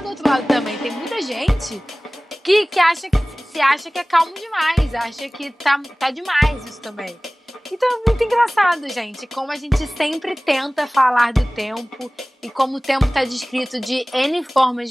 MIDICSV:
0, 0, Header, 1, 2, 480
1, 0, Start_track
1, 0, Tempo, 823045
1, 384, Time_signature, 4, 2, 24, 8
1, 8527, End_track
2, 0, Start_track
2, 0, Title_t, "Drums"
2, 148, Note_on_c, 9, 38, 106
2, 207, Note_off_c, 9, 38, 0
2, 289, Note_on_c, 9, 38, 96
2, 348, Note_off_c, 9, 38, 0
2, 384, Note_on_c, 9, 49, 84
2, 442, Note_off_c, 9, 49, 0
2, 525, Note_on_c, 9, 42, 57
2, 583, Note_off_c, 9, 42, 0
2, 623, Note_on_c, 9, 42, 75
2, 681, Note_off_c, 9, 42, 0
2, 768, Note_on_c, 9, 42, 55
2, 826, Note_off_c, 9, 42, 0
2, 864, Note_on_c, 9, 42, 83
2, 866, Note_on_c, 9, 36, 112
2, 872, Note_on_c, 9, 37, 104
2, 922, Note_off_c, 9, 42, 0
2, 924, Note_off_c, 9, 36, 0
2, 930, Note_off_c, 9, 37, 0
2, 1000, Note_on_c, 9, 42, 54
2, 1058, Note_off_c, 9, 42, 0
2, 1101, Note_on_c, 9, 42, 86
2, 1159, Note_off_c, 9, 42, 0
2, 1244, Note_on_c, 9, 42, 52
2, 1302, Note_off_c, 9, 42, 0
2, 1348, Note_on_c, 9, 42, 91
2, 1406, Note_off_c, 9, 42, 0
2, 1490, Note_on_c, 9, 42, 48
2, 1548, Note_off_c, 9, 42, 0
2, 1588, Note_on_c, 9, 42, 82
2, 1646, Note_off_c, 9, 42, 0
2, 1730, Note_on_c, 9, 42, 62
2, 1788, Note_off_c, 9, 42, 0
2, 1828, Note_on_c, 9, 36, 103
2, 1829, Note_on_c, 9, 42, 103
2, 1837, Note_on_c, 9, 37, 101
2, 1886, Note_off_c, 9, 36, 0
2, 1887, Note_off_c, 9, 42, 0
2, 1896, Note_off_c, 9, 37, 0
2, 1972, Note_on_c, 9, 42, 48
2, 2030, Note_off_c, 9, 42, 0
2, 2069, Note_on_c, 9, 42, 77
2, 2127, Note_off_c, 9, 42, 0
2, 2208, Note_on_c, 9, 42, 52
2, 2266, Note_off_c, 9, 42, 0
2, 2307, Note_on_c, 9, 42, 92
2, 2365, Note_off_c, 9, 42, 0
2, 2449, Note_on_c, 9, 42, 64
2, 2507, Note_off_c, 9, 42, 0
2, 2544, Note_on_c, 9, 42, 76
2, 2602, Note_off_c, 9, 42, 0
2, 2690, Note_on_c, 9, 42, 55
2, 2748, Note_off_c, 9, 42, 0
2, 2783, Note_on_c, 9, 42, 79
2, 2786, Note_on_c, 9, 36, 121
2, 2791, Note_on_c, 9, 37, 96
2, 2842, Note_off_c, 9, 42, 0
2, 2845, Note_off_c, 9, 36, 0
2, 2850, Note_off_c, 9, 37, 0
2, 2922, Note_on_c, 9, 42, 60
2, 2980, Note_off_c, 9, 42, 0
2, 3024, Note_on_c, 9, 42, 89
2, 3082, Note_off_c, 9, 42, 0
2, 3164, Note_on_c, 9, 42, 52
2, 3222, Note_off_c, 9, 42, 0
2, 3267, Note_on_c, 9, 42, 89
2, 3326, Note_off_c, 9, 42, 0
2, 3408, Note_on_c, 9, 42, 50
2, 3466, Note_off_c, 9, 42, 0
2, 3503, Note_on_c, 9, 42, 78
2, 3562, Note_off_c, 9, 42, 0
2, 3646, Note_on_c, 9, 42, 61
2, 3705, Note_off_c, 9, 42, 0
2, 3745, Note_on_c, 9, 42, 105
2, 3747, Note_on_c, 9, 36, 101
2, 3754, Note_on_c, 9, 37, 116
2, 3803, Note_off_c, 9, 42, 0
2, 3805, Note_off_c, 9, 36, 0
2, 3812, Note_off_c, 9, 37, 0
2, 3888, Note_on_c, 9, 42, 46
2, 3946, Note_off_c, 9, 42, 0
2, 3987, Note_on_c, 9, 42, 74
2, 4045, Note_off_c, 9, 42, 0
2, 4126, Note_on_c, 9, 42, 58
2, 4184, Note_off_c, 9, 42, 0
2, 4224, Note_on_c, 9, 42, 93
2, 4282, Note_off_c, 9, 42, 0
2, 4364, Note_on_c, 9, 42, 55
2, 4422, Note_off_c, 9, 42, 0
2, 4463, Note_on_c, 9, 42, 75
2, 4521, Note_off_c, 9, 42, 0
2, 4608, Note_on_c, 9, 42, 54
2, 4666, Note_off_c, 9, 42, 0
2, 4704, Note_on_c, 9, 42, 73
2, 4707, Note_on_c, 9, 36, 112
2, 4712, Note_on_c, 9, 37, 109
2, 4762, Note_off_c, 9, 42, 0
2, 4765, Note_off_c, 9, 36, 0
2, 4770, Note_off_c, 9, 37, 0
2, 4842, Note_on_c, 9, 42, 50
2, 4900, Note_off_c, 9, 42, 0
2, 4947, Note_on_c, 9, 42, 84
2, 5005, Note_off_c, 9, 42, 0
2, 5085, Note_on_c, 9, 42, 59
2, 5144, Note_off_c, 9, 42, 0
2, 5187, Note_on_c, 9, 42, 94
2, 5245, Note_off_c, 9, 42, 0
2, 5331, Note_on_c, 9, 42, 47
2, 5389, Note_off_c, 9, 42, 0
2, 5430, Note_on_c, 9, 42, 77
2, 5488, Note_off_c, 9, 42, 0
2, 5571, Note_on_c, 9, 42, 57
2, 5629, Note_off_c, 9, 42, 0
2, 5668, Note_on_c, 9, 36, 103
2, 5669, Note_on_c, 9, 42, 100
2, 5677, Note_on_c, 9, 37, 113
2, 5726, Note_off_c, 9, 36, 0
2, 5727, Note_off_c, 9, 42, 0
2, 5736, Note_off_c, 9, 37, 0
2, 5811, Note_on_c, 9, 42, 51
2, 5869, Note_off_c, 9, 42, 0
2, 5907, Note_on_c, 9, 42, 88
2, 5965, Note_off_c, 9, 42, 0
2, 6048, Note_on_c, 9, 42, 60
2, 6106, Note_off_c, 9, 42, 0
2, 6144, Note_on_c, 9, 42, 93
2, 6203, Note_off_c, 9, 42, 0
2, 6287, Note_on_c, 9, 42, 59
2, 6345, Note_off_c, 9, 42, 0
2, 6383, Note_on_c, 9, 42, 79
2, 6441, Note_off_c, 9, 42, 0
2, 6528, Note_on_c, 9, 42, 55
2, 6586, Note_off_c, 9, 42, 0
2, 6623, Note_on_c, 9, 42, 76
2, 6627, Note_on_c, 9, 36, 113
2, 6631, Note_on_c, 9, 37, 104
2, 6681, Note_off_c, 9, 42, 0
2, 6685, Note_off_c, 9, 36, 0
2, 6689, Note_off_c, 9, 37, 0
2, 6761, Note_on_c, 9, 42, 58
2, 6819, Note_off_c, 9, 42, 0
2, 6862, Note_on_c, 9, 42, 83
2, 6921, Note_off_c, 9, 42, 0
2, 7005, Note_on_c, 9, 42, 54
2, 7063, Note_off_c, 9, 42, 0
2, 7108, Note_on_c, 9, 42, 99
2, 7166, Note_off_c, 9, 42, 0
2, 7249, Note_on_c, 9, 42, 43
2, 7308, Note_off_c, 9, 42, 0
2, 7346, Note_on_c, 9, 42, 79
2, 7405, Note_off_c, 9, 42, 0
2, 7489, Note_on_c, 9, 42, 63
2, 7547, Note_off_c, 9, 42, 0
2, 7587, Note_on_c, 9, 42, 101
2, 7588, Note_on_c, 9, 36, 98
2, 7595, Note_on_c, 9, 37, 119
2, 7645, Note_off_c, 9, 42, 0
2, 7647, Note_off_c, 9, 36, 0
2, 7654, Note_off_c, 9, 37, 0
2, 7728, Note_on_c, 9, 42, 47
2, 7786, Note_off_c, 9, 42, 0
2, 7826, Note_on_c, 9, 42, 83
2, 7885, Note_off_c, 9, 42, 0
2, 7966, Note_on_c, 9, 42, 57
2, 8024, Note_off_c, 9, 42, 0
2, 8065, Note_on_c, 9, 42, 95
2, 8123, Note_off_c, 9, 42, 0
2, 8207, Note_on_c, 9, 42, 59
2, 8266, Note_off_c, 9, 42, 0
2, 8304, Note_on_c, 9, 42, 72
2, 8363, Note_off_c, 9, 42, 0
2, 8451, Note_on_c, 9, 42, 60
2, 8509, Note_off_c, 9, 42, 0
2, 8527, End_track
0, 0, End_of_file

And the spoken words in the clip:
do outro lado também. Tem muita gente que, que acha se acha que é calmo demais, acha que tá, tá demais isso também. Então é muito engraçado, gente, como a gente sempre tenta falar do tempo e como o tempo está descrito de N formas